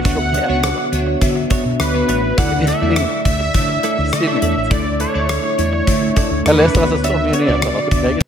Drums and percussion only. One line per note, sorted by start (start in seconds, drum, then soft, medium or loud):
0.05 kick loud
0.05 closed hi-hat medium
0.34 closed hi-hat medium
0.63 cross-stick loud
0.63 closed hi-hat medium
0.93 closed hi-hat medium
1.21 kick medium
1.21 closed hi-hat medium
1.50 kick medium
1.50 closed hi-hat medium
1.80 cross-stick medium
1.80 closed hi-hat medium
2.09 closed hi-hat medium
2.38 kick loud
2.38 closed hi-hat medium
2.67 closed hi-hat medium
2.96 cross-stick loud
2.96 closed hi-hat medium
3.25 kick medium
3.25 closed hi-hat medium
3.54 kick medium
3.54 closed hi-hat medium
3.83 closed hi-hat medium
4.13 cross-stick loud
4.13 closed hi-hat medium
4.42 closed hi-hat medium
4.71 kick loud
4.71 closed hi-hat medium
5.00 closed hi-hat medium
5.29 cross-stick loud
5.29 closed hi-hat medium
5.59 closed hi-hat medium
5.87 kick medium
5.87 closed hi-hat medium
6.16 kick medium
6.16 closed hi-hat medium
6.46 cross-stick medium
6.46 closed hi-hat medium
6.75 kick loud
6.75 closed hi-hat medium
7.04 closed hi-hat medium
7.33 closed hi-hat medium
7.62 cross-stick loud
7.62 closed hi-hat medium
7.91 kick medium
7.91 closed hi-hat medium